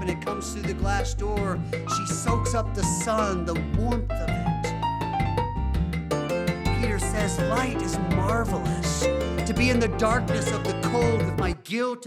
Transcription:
Already playing: D2 A#5
0.08 A#3 D4 G4, cowbell, low bongo, high conga, claves
0.26 D3 A3 C4 F4 D6, cowbell, high conga
0.44 A3 C4 F4, high conga
0.63 D3 A3 C4 F4, cowbell, high conga, claves
0.82 G1, high conga
1.00 muted steel-string acoustic guitar stroke, cowbell, high conga
1.18 A#3 D4 G4, high conga
1.36 A1 D3 F3 A#3 D4 G4, cowbell, high conga, claves
1.54 A#3 D4 G4, high conga
1.72 E3 G3 C#4 E4, cowbell, high conga, claves
1.87 E4 D#6
1.91 G3 C#4 E6, high conga
2.09 E3 G3 C#4 E4, cowbell, high conga
2.27 G1 C6, cowbell, high conga, low conga, claves
2.46 muted steel-string acoustic guitar stroke, cowbell, high conga
2.65 A#3 D4 G4, high conga
2.82 D2 D3 F3 A#3 D4 G4 A#5, cowbell, high conga
3.01 A#3 D4 G4, cowbell, claves
3.18 D3 A3 C4 F4 D6, cowbell, high conga
3.37 A3 C4 F4, high conga
3.55 D3 A3 C4 F4, cowbell, high conga, claves
3.74 G1, high conga
3.92 muted steel-string acoustic guitar stroke, cowbell, high conga
4.10 A#3 D4 G4 E5, high conga
4.28 A1 D3 F3 A#3 D4 G4 F5, cowbell, high conga, claves
4.46 A#3 D4 G4 G#5, high conga
4.64 E3 G3 C#4 E4 A5, cowbell, claves
4.82 G3 C#4 E4 A#5, high conga
5.01 E3 G3 C#4 E4 A5, cowbell, high conga
5.13 G5
5.19 G1, cowbell, high conga, low conga, claves
5.25 A5
5.38 A#5, muted steel-string acoustic guitar stroke, cowbell, high conga, low conga
5.56 C2 A#3 D4 G4, high conga
5.73 D2 D3 F3 A#3 D4 G4, cowbell, high conga
5.92 A#3 D4 G4, cowbell, high conga, claves
6.11 D3 A3 C4 D4 F4 A4 D5, cowbell
6.28 F3 A3 C4 F4 A4 C5, high conga
6.47 D3 A3 C4 F4 A4, cowbell, high conga, claves
6.65 G1 F3 F4 G4 A4
6.83 muted steel-string acoustic guitar stroke, cowbell, high conga
7.01 F3 A#3 D4 E4 F4 G4, high conga
7.19 A1 D3 F3 A#3 D4 G4 A#4, cowbell, high conga, claves
7.38 C#3 A#3 C#4 D4 G4 A4 C5 C#5, high conga
7.55 E3 G3 C#4 E4 A4 C#5, cowbell, high conga, claves
7.74 E3 G3 C#4 E4 G4, high conga
7.92 E3 G3 C#4 E4 G4, cowbell, high conga
8.11 G1 D3 D5, cowbell, high conga, low conga, claves
8.29 muted steel-string acoustic guitar stroke, cowbell, high conga
8.47 C2 F3 A#3 D4 F4 G4, high conga
8.65 D2 D3 F3 A#3 D4 G4, cowbell, high conga
8.83 D3 A#3 D4 G4 D5, cowbell, high conga, claves
9.01 D3 A3 C4 D4 F4 A4 C5 D5, cowbell, high conga
9.20 F3 A3 C4 F4 A4 A#4 D5, high conga
9.37 D3 A3 C4 F4 D5 F5, cowbell, high conga, claves
9.56 G1 F3 F4 G4 A#4 D5, high conga
9.75 muted steel-string acoustic guitar stroke, cowbell, high conga
9.92 F3 A#3 D4 F4 G4, high conga
10.11 A1 D3 F3 A#3 D4 G4, cowbell, claves
10.28 C#3 A#3 C#4 D4 G4 A4 C5 C#5, high conga
10.46 E3 G3 C#4 E4 A4 C#5, cowbell, claves
10.64 E3 G3 C#4 E4 G4 A4 C#5, high conga
10.81 E3 G3 C#4 E4 G4 A4, cowbell, high conga
11.02 G1 D3 D5, cowbell, high conga, claves
11.20 muted steel-string acoustic guitar stroke, cowbell, high conga
11.38 C2 F3 A#3 D4 G4, high bongo, low conga

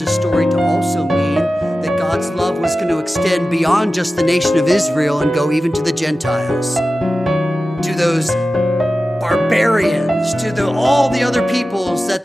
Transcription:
Already playing: F3 D#4
0.07 G#2 C5
0.33 F3 C4 D#4 C5
0.58 F5
1.10 G2 F3 A#3 C#4 C#5
1.36 D#5
1.61 F3 A#3 C#4
1.87 C#5
2.12 F#3 A#3 E4 G#4
2.38 A#3 E4 G#4
2.64 E5
2.89 D#4 G#4
3.15 F3 C#5
3.67 D#4 G#4
4.17 C3 C5
4.44 C4 D#4 G#4 C5
4.70 D#5
5.20 E3 D4 F#4 G#4 B4
5.73 D4 F#4 G#4
6.23 B2 C#5
6.49 D4 F#4 G#4 B4
6.76 E5
7.01 F#3 C#4 F4
7.26 D#3 C#5
7.78 F#3 C#4 F4
8.28 A#2 C5
8.54 F#3 C#4 F4 C5
8.80 D#5
9.30 E3 G#3 D4 F#4 C#5
9.81 G#3 D4 F#4 D5
10.09 E5
10.33 B2
10.59 G#3 D4 F#4
10.85 E5
11.10 A#3 C#4 F4
11.35 F#3 C#5
11.86 A#3 C#4 F4

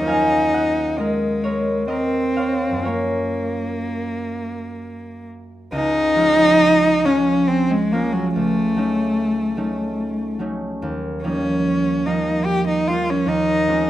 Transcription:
Already playing: D#2 F#3 G#3 D#4 C5 C#5 D#5 F#5
0.00 A#3 C#4
0.05 F4 F5 G#5
0.54 D#5 F#5
0.98 G#3 A#4 D#5
1.44 A#4 C#5
1.88 C4 A#4 D#5
2.36 C#5 F5
2.70 F#2 F#3
2.76 A#3 C#4
2.83 F4 A#4 C#5
2.87 A#3
5.72 C#2 D#4
6.16 F3 G#3 C#4 F4
7.04 F3 G#3 C#4 F4
7.48 C4
7.71 G#3
7.92 F3 G#3 A#3 C#4 F4
8.13 F#3
8.35 C#2 A3
8.76 F#3 A3 C#4 D#4
9.56 F#3 A3 C#4 D#4
10.39 F#3 A3 C#4 D#4
10.82 D#2
11.24 F3 G3 A#3 C#4 D#4
12.06 F3 G3 A#3 D#4
12.45 G4
12.68 D#4
12.87 F3 G3 A#3 D#4 F4
13.10 C#4
13.26 D#2 D#4
13.67 F3 G#3 C4 C#4

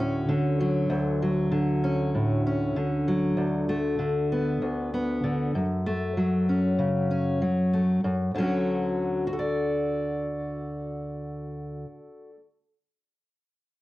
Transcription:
Already playing: D2 A2 D3 F#3 F#4
0.00 C#4
0.28 D3
0.60 F#3
0.90 D2
1.22 F#3
1.52 D3
1.84 C#4
2.15 A2
2.46 C#4
2.76 D3
3.08 F#3
3.37 D2
3.69 A3
3.99 D3
4.32 B3
4.62 D2
4.94 B3
5.24 D3
5.55 F#2
5.86 A3
6.17 F#3
6.49 C#4
6.79 C#3
7.11 C#4
7.42 F#3
7.73 A3
8.04 F#2
8.34 D2 D3 F#3
8.40 C#4 F#4
9.27 F#4
9.33 A4
9.39 D5

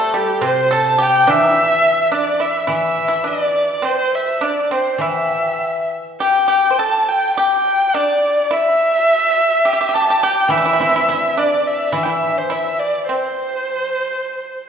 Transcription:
Already playing: G3 A3 A4
0.08 A4
0.14 G3 G4
0.41 C3 C4 C5
0.45 C5
0.71 A4 A5
0.98 G4 G5
1.03 G5
1.27 E3 D4 E5
1.51 E4
2.06 E5
2.12 D4 D5
2.40 E4 E5
2.67 E3 E4 E5
2.72 E5
3.08 E4
3.24 D4 D5
3.82 C4 B4 C5
3.97 C5
4.15 E5
4.41 D4 D5
4.71 C4 C5
4.98 E3 E4 E5
5.10 G5
5.17 E5
5.25 G5
5.32 E5
5.42 G5
5.49 E5
5.59 G5
5.66 E5
6.20 G4 G5
6.48 G4 G5
6.71 C5
6.78 A4 A5
7.08 G5
7.36 G4 G5
7.94 D4 D5
8.36 D5
8.51 E4 E5
9.65 G4
9.73 G4
9.81 G4
9.89 G4
9.94 G4 A5
10.02 G4
10.10 G4
10.23 G4 G5
10.48 E3 E4 E5
10.58 E4
10.66 E4
10.73 E4
10.80 C4 E4
10.89 E4
10.96 E4
11.09 E4
11.32 E5
11.37 D4 D5
11.67 E5
11.92 E3 E4 E5
12.03 E4 G5
12.08 E5
12.32 D4
12.37 C5
12.50 E4 E5
12.79 D5
13.08 C4 C5

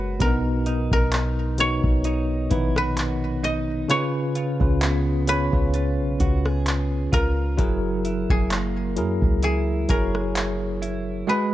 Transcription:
Already playing: F#1 G#3 B3 F#4 B4 C5 C#5
0.20 B1 B2 B3 D4 A#4, kick, closed hi-hat
0.27 D#4
0.66 D#4, closed hi-hat
0.91 B1 A#4, kick
1.12 clap, closed hi-hat
1.58 B2 B3 D#4 C#5, closed hi-hat
1.84 B1, kick
2.04 D#4, closed hi-hat
2.50 A#1 D#3 B3 D#4 E4 B4, kick, closed hi-hat
2.76 F#4 B4, cross-stick
2.97 clap, closed hi-hat
3.43 D#4 D#5, closed hi-hat
3.88 C#3 C#4 F4 B4 C#5, closed hi-hat
4.35 F4, closed hi-hat
4.59 C#2 C#3 C#4 F4 B4, kick
4.81 B3, clap, closed hi-hat
5.27 C#3 C#4 F4 B4 C#5, closed hi-hat
5.52 C#2 C#3 C#4 F4 B4, kick
5.74 F4, closed hi-hat
5.99 B1
6.20 C#2 F#4, kick, closed hi-hat
6.45 G#4, cross-stick
6.66 clap, closed hi-hat
7.12 C#2 F4 A#4, kick, closed hi-hat
7.57 F#1 F#3 E4 G#4 A#4, kick, closed hi-hat
8.05 E4, closed hi-hat
8.30 F#1 G#4, kick
8.50 A#3, clap, closed hi-hat
8.96 F#2 F#3 E4 G#4 A#4, closed hi-hat
9.22 C#2, kick
9.43 E4 G#4, closed hi-hat
9.89 F#1 F#3 E4 G#4 A#4 C#5, kick, closed hi-hat
10.15 cross-stick
10.36 clap, closed hi-hat
10.82 E4, closed hi-hat
11.27 G#3 F#4 G#4 B4

